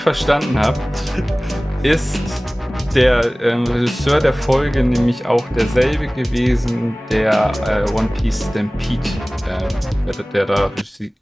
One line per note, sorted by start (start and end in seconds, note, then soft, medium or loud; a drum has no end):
0.00 2.97 D3 medium
0.00 2.97 G3 medium
0.00 2.97 B3 medium
0.20 0.30 G1 loud
0.20 open hi-hat medium
0.42 snare loud
0.42 clap medium
0.53 0.73 D2 loud
0.64 0.72 B3 medium
0.64 0.72 G4 medium
0.64 0.72 D5 medium
0.64 closed hi-hat medium
0.64 shaker medium
0.75 1.16 G1 loud
0.75 closed hi-hat soft
0.97 shaker medium
1.07 open hi-hat loud
1.18 1.60 A1 loud
1.28 1.36 B3 loud
1.28 1.36 G4 medium
1.28 1.36 D5 loud
1.28 kick loud
1.50 1.58 B3 loud
1.50 1.58 G4 medium
1.50 1.58 D5 loud
1.50 snare medium
1.50 closed hi-hat medium
1.50 shaker soft
1.61 2.24 G1 loud
1.93 open hi-hat medium
2.15 snare loud
2.15 clap medium
2.26 2.89 B1 loud
2.36 closed hi-hat medium
2.48 kick medium
2.48 closed hi-hat soft
2.48 shaker medium
2.69 high tom medium
2.79 kick loud
2.79 open hi-hat loud
2.79 mid tom medium
2.91 2.99 B1 medium
2.91 mid tom medium
2.91 shaker soft
3.01 3.21 F#1 medium
3.01 9.88 C#3 medium
3.01 9.88 F#3 medium
3.01 9.88 A3 medium
3.01 kick loud
3.23 closed hi-hat medium
3.66 3.75 F#1 loud
3.66 open hi-hat medium
3.87 snare loud
3.87 clap medium
3.99 4.19 C#2 loud
4.09 4.17 A3 medium
4.09 4.17 F#4 medium
4.09 4.17 C#5 medium
4.09 closed hi-hat medium
4.09 shaker medium
4.20 4.62 F#1 loud
4.20 4.27 A3 medium
4.20 4.27 F#4 medium
4.20 4.27 C#5 medium
4.20 closed hi-hat soft
4.42 shaker medium
4.52 open hi-hat loud
4.64 5.05 G1 loud
4.74 4.82 A3 loud
4.74 4.82 F#4 medium
4.74 4.82 C#5 loud
4.74 kick loud
4.95 5.03 A3 loud
4.95 5.03 F#4 medium
4.95 5.03 C#5 loud
4.95 snare medium
4.95 closed hi-hat medium
4.95 shaker medium
5.38 open hi-hat medium
5.50 5.80 A1 loud
5.60 snare loud
5.60 clap medium
5.82 6.13 A1 loud
5.82 closed hi-hat medium
5.93 kick medium
5.93 closed hi-hat soft
6.25 kick loud
6.25 open hi-hat medium
6.36 shaker medium
6.46 6.66 F#1 loud
6.46 kick loud
6.68 closed hi-hat medium
7.11 7.21 F#1 loud
7.11 open hi-hat medium
7.33 snare loud
7.33 clap medium
7.44 7.64 C#2 loud
7.54 7.62 A3 medium
7.54 7.62 F#4 medium
7.54 7.62 C#5 medium
7.54 closed hi-hat medium
7.54 shaker medium
7.66 8.07 F#1 loud
7.66 7.73 A3 medium
7.66 7.73 F#4 medium
7.66 7.73 C#5 medium
7.66 closed hi-hat soft
7.87 shaker medium
7.97 open hi-hat medium
8.09 8.50 G1 medium
8.19 kick loud
8.41 8.49 A3 loud
8.41 8.49 F#4 medium
8.41 8.49 C#5 loud
8.41 snare medium
8.41 closed hi-hat medium
8.41 shaker medium
8.74 9.15 E1 loud
8.84 open hi-hat medium
9.05 snare loud
9.05 clap medium
9.17 9.90 C#2 loud
9.27 closed hi-hat medium
9.38 kick medium
9.38 closed hi-hat soft
9.38 shaker medium
9.60 9.67 A3 medium
9.60 9.67 F#4 medium
9.60 9.67 C#5 loud
9.60 kick medium
9.70 kick loud
9.70 open hi-hat medium
9.82 shaker medium
9.92 10.12 G1 loud
9.92 10.81 D3 medium
9.92 10.81 G3 medium
9.92 10.81 B3 medium
9.92 kick loud
10.13 closed hi-hat medium
10.56 10.66 G1 loud
10.56 open hi-hat medium
10.78 snare loud
10.78 clap medium